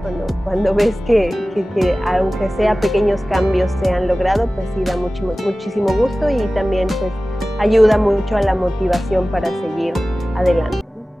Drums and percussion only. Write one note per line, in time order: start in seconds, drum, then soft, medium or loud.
0.29 kick medium
0.29 closed hi-hat medium
0.80 snare loud
0.80 closed hi-hat medium
1.31 closed hi-hat medium
1.81 kick medium
1.81 closed hi-hat medium
2.06 closed hi-hat soft
2.32 closed hi-hat medium
2.82 snare loud
2.82 closed hi-hat medium
3.34 closed hi-hat medium
3.85 kick medium
3.85 closed hi-hat medium
4.35 kick medium
4.35 closed hi-hat medium
4.86 snare loud
4.86 closed hi-hat medium
5.38 closed hi-hat medium
5.88 kick medium
5.88 closed hi-hat medium
6.13 closed hi-hat soft
6.38 closed hi-hat medium
6.89 snare medium
6.89 closed hi-hat medium
7.40 closed hi-hat medium
7.91 kick loud
7.91 closed hi-hat medium
8.42 kick medium
8.42 closed hi-hat medium
8.93 snare loud
8.93 closed hi-hat medium
9.45 closed hi-hat medium
9.95 kick medium
9.95 closed hi-hat medium
10.20 closed hi-hat soft
10.46 closed hi-hat medium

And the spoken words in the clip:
Cuando, cuando ves que, que, aunque sea pequeños cambios se han logrado, pues sí da muchísimo gusto y también pues ayuda mucho a la motivación para seguir adelante.